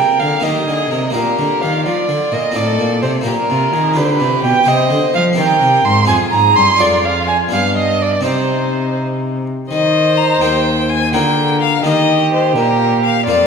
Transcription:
0.00 0.18 C3 soft
0.00 0.39 A#3 soft
0.00 0.40 F4 soft
0.00 0.41 G#4 soft
0.00 0.42 A#4 medium
0.00 0.21 G5 medium
0.19 0.41 D3 soft
0.19 0.43 D3 soft
0.19 0.45 F5 medium
0.40 0.66 D#3 soft
0.40 0.65 A#3 soft
0.40 1.11 D#4 soft
0.40 1.12 G4 soft
0.40 0.66 G4 soft
0.40 1.14 D#5 medium
0.44 0.65 D#3 soft
0.67 0.90 D3 soft
0.67 0.89 D3 soft
0.67 0.92 G#4 soft
0.91 1.16 C3 soft
0.91 1.13 C3 soft
0.91 1.14 A#4 soft
1.10 2.50 A#3 soft
1.10 2.50 D4 soft
1.10 2.51 F4 soft
1.14 1.38 A#2 soft
1.14 1.36 A#2 soft
1.14 1.87 G4 medium
1.14 1.63 A#4 medium
1.39 1.60 D3 soft
1.39 1.47 D3 soft
1.61 1.87 D#3 medium
1.61 1.84 D#3 soft
1.61 1.85 F5 medium
1.85 2.08 F3 soft
1.85 2.07 F3 soft
1.85 2.55 F4 soft
1.85 2.34 D5 medium
2.09 2.17 D3 soft
2.09 2.30 D3 soft
2.32 2.40 A#2 soft
2.32 2.53 A#2 soft
2.32 2.57 D#5 medium
2.52 2.80 A2 medium
2.52 3.22 C4 soft
2.52 3.22 D#4 soft
2.52 3.23 F4 soft
2.52 3.24 A4 medium
2.52 3.02 D5 medium
2.56 2.77 A2 soft
2.78 3.04 A#2 medium
2.78 3.00 A#2 soft
3.02 3.25 C3 medium
3.02 3.24 C3 soft
3.02 3.10 C5 medium
3.21 3.92 A#3 soft
3.21 3.93 D4 soft
3.21 3.93 F4 soft
3.25 3.47 A#2 soft
3.25 3.34 A#2 soft
3.25 3.33 G4 medium
3.25 3.98 A#4 medium
3.49 3.72 C3 soft
3.49 3.71 C3 soft
3.49 3.74 F4 medium
3.73 3.98 D#3 medium
3.73 3.95 D#3 soft
3.73 3.98 G#4 medium
3.94 4.18 D3 soft
3.94 4.23 D3 medium
3.94 4.63 F4 soft
3.94 4.63 G4 soft
3.94 4.68 G4 medium
3.94 4.06 B4 medium
4.04 4.13 C5 medium
4.11 4.44 B4 medium
4.20 4.41 C3 soft
4.20 4.43 C3 medium
4.44 4.52 B2 medium
4.44 4.65 B2 soft
4.44 4.69 G5 medium
4.64 4.90 C3 medium
4.64 4.88 C3 soft
4.64 5.33 G4 soft
4.64 5.35 C5 soft
4.64 5.37 C5 medium
4.68 5.15 D#5 medium
4.90 4.98 D3 medium
4.90 5.12 D3 soft
5.14 5.35 F3 soft
5.14 5.40 F3 medium
5.14 5.23 F5 medium
5.33 6.04 C4 soft
5.33 6.05 G4 soft
5.33 6.06 C5 soft
5.37 5.59 D#3 soft
5.37 5.61 D#3 medium
5.37 6.07 A#4 medium
5.37 5.86 G5 medium
5.61 5.84 C3 medium
5.61 5.83 C3 soft
5.85 6.08 G#2 medium
5.85 6.06 G#2 soft
5.85 6.07 C6 medium
6.05 6.53 C4 soft
6.05 6.76 F4 soft
6.05 6.81 G#4 medium
6.05 6.77 C5 soft
6.05 6.16 G#5 medium
6.09 6.17 F2 medium
6.09 6.30 F2 soft
6.32 6.56 G#2 medium
6.32 6.54 G#2 soft
6.32 6.57 A#5 medium
6.55 6.64 G2 medium
6.55 6.78 G2 soft
6.55 6.82 C6 medium
6.76 7.48 D4 soft
6.76 7.49 F4 soft
6.76 7.53 F4 medium
6.76 7.49 G#4 soft
6.76 7.06 D5 medium
6.80 7.48 F2 medium
6.80 7.48 F2 soft
7.05 7.27 F5 medium
7.28 7.36 G#5 medium
7.49 8.23 G2 soft
7.49 8.20 B3 soft
7.49 8.21 D4 soft
7.49 8.26 D4 medium
7.49 8.22 G4 soft
7.49 7.75 F5 medium
7.54 8.21 G2 soft
7.77 8.03 D#5 medium
8.01 8.25 D5 medium
8.21 9.48 C3 soft
8.21 9.65 C4 soft
8.21 9.65 D#4 soft
8.21 9.34 D#4 medium
8.21 9.66 G4 soft
8.25 9.47 C3 soft
8.25 8.97 C5 medium
9.70 10.38 D#3 medium
9.70 10.38 D#3 soft
9.70 11.16 C5 medium
9.70 10.19 D#5 medium
10.17 10.43 A#5 medium
10.41 11.09 D#2 soft
10.41 11.15 D#2 medium
10.41 10.93 A#3 soft
10.41 10.93 D#4 soft
10.41 10.94 G4 soft
10.41 10.91 G5 medium
10.89 11.13 G#5 medium
11.13 11.81 D3 medium
11.13 11.84 D3 medium
11.13 11.81 A#3 soft
11.13 11.81 F4 soft
11.13 11.81 G#4 soft
11.13 11.84 A#4 medium
11.13 11.60 G5 medium
11.61 11.84 F5 medium
11.84 12.57 D#3 medium
11.84 12.52 D#3 soft
11.84 12.52 A#3 soft
11.84 12.52 D#4 soft
11.84 13.25 G4 medium
11.84 12.53 G4 soft
11.84 12.32 D#5 medium
12.33 12.56 C5 medium
12.56 13.23 A#2 medium
12.56 13.29 A#2 medium
12.56 13.03 A#4 medium
13.03 13.25 F5 medium
13.26 13.46 F2 medium
13.26 13.46 A#3 soft
13.26 13.46 D4 soft
13.26 13.46 F4 medium
13.26 13.46 F4 soft
13.26 13.46 D5 medium

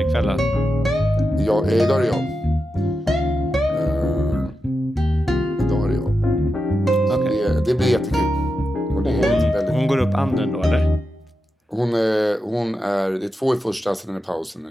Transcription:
0.00 0.38 C5 medium
0.05 0.19 D#2 medium
0.21 0.35 C2 medium
0.21 0.45 D#3 medium
0.21 0.45 A#3 medium
0.21 0.46 C4 medium
0.21 0.46 G4 medium
0.37 0.51 A#1 medium
0.37 0.82 C#5 medium
0.53 0.89 A#1 medium
0.53 1.01 D#3 medium
0.53 1.01 A#3 medium
0.53 1.01 C#4 medium
0.53 1.02 G#4 medium
0.85 1.76 D#5 medium
0.99 1.24 G#1 medium
1.17 1.40 D#3 medium
1.17 1.41 C4 medium
1.17 1.41 C#4 medium
1.17 1.41 D#4 medium
1.32 1.44 D2 medium
1.47 2.49 D#3 medium
1.47 2.50 G3 medium
1.47 2.50 C#4 medium
1.47 2.50 F4 medium
1.47 muted fingered electric bass stroke soft
1.63 2.00 G2 medium
1.80 2.12 D#5 medium
2.11 2.23 C3 medium
2.11 3.06 F5 medium
2.28 muted fingered electric bass stroke soft
2.44 2.56 D#2 medium
2.74 2.87 G2 medium
2.74 2.98 D#3 medium
2.74 2.98 G3 medium
2.74 2.99 C#4 medium
2.74 2.99 F4 medium
2.92 muted fingered electric bass stroke soft
3.06 3.43 C#2 medium
3.06 3.53 D#3 medium
3.06 3.54 A#3 medium
3.06 3.54 C#4 medium
3.06 3.54 F4 medium
3.06 3.51 F5 medium
3.54 3.66 C#2 medium
3.54 4.45 D#5 medium
3.69 3.93 D#3 medium
3.69 3.93 A#3 medium
3.69 3.93 C#4 medium
3.69 3.93 D#4 medium
3.86 4.10 C#2 medium
4.02 4.33 D#3 medium
4.02 4.33 A#3 medium
4.02 4.33 C#4 medium
4.02 4.34 F4 medium
4.17 4.29 C#2 medium
4.32 4.44 C2 loud
4.48 muted fingered electric bass stroke soft
4.64 4.88 C3 medium
4.96 5.20 D#2 medium
4.96 5.27 G4 medium
5.26 5.40 C2 medium
5.26 5.51 D#3 medium
5.26 5.51 A#3 medium
5.26 5.51 C4 medium
5.26 6.90 F4 medium
5.26 5.51 G4 medium
5.59 5.96 A#1 medium
5.59 6.06 D#3 medium
5.59 6.06 C4 medium
5.59 6.07 C#4 medium
5.59 6.07 G#4 medium
6.07 6.31 G#1 medium
6.22 6.46 D#3 medium
6.22 6.46 C4 medium
6.22 6.46 C#4 medium
6.22 6.47 F4 medium
6.38 6.50 D2 medium
6.54 7.55 F3 medium
6.54 7.55 C#4 medium
6.54 7.55 D#4 medium
6.54 7.56 G4 loud
6.54 muted fingered electric bass stroke soft
6.70 7.06 G2 medium
6.87 8.13 C5 medium
7.16 7.29 C3 medium
7.33 muted fingered electric bass stroke soft
7.47 7.60 D#2 medium
7.78 7.91 G2 medium
7.78 8.03 F3 medium
7.78 8.04 C#4 medium
7.78 8.04 D#4 medium
7.78 8.04 G4 medium
7.96 muted fingered electric bass stroke soft
8.11 8.48 C#2 medium
8.11 8.59 F3 medium
8.11 8.59 C#4 medium
8.11 8.59 D#4 medium
8.11 8.60 A#4 medium
8.11 9.22 A#4 medium
8.58 8.71 C#2 medium
8.74 8.98 F3 medium
8.74 8.98 C#4 medium
8.74 8.99 D#4 medium
8.74 8.99 G#4 medium
8.90 9.22 C#2 medium
9.06 9.38 F3 medium
9.06 9.38 C#4 medium
9.06 9.38 D#4 medium
9.06 9.39 G4 medium
9.22 9.34 A#1 medium
9.22 10.29 D#5 loud
9.38 9.50 D#2 medium
9.53 muted fingered electric bass stroke soft
9.69 9.93 D#3 medium
10.00 10.25 G2 medium
10.31 10.44 C3 medium
10.31 10.56 F3 medium
10.31 10.56 C#4 medium
10.31 10.56 D#4 medium
10.31 10.57 G4 medium
10.63 10.93 D#2 medium
10.63 10.94 F3 medium
10.63 10.94 C#4 medium
10.63 10.94 D#4 medium
10.63 10.94 G4 medium
10.63 10.93 D#5 medium

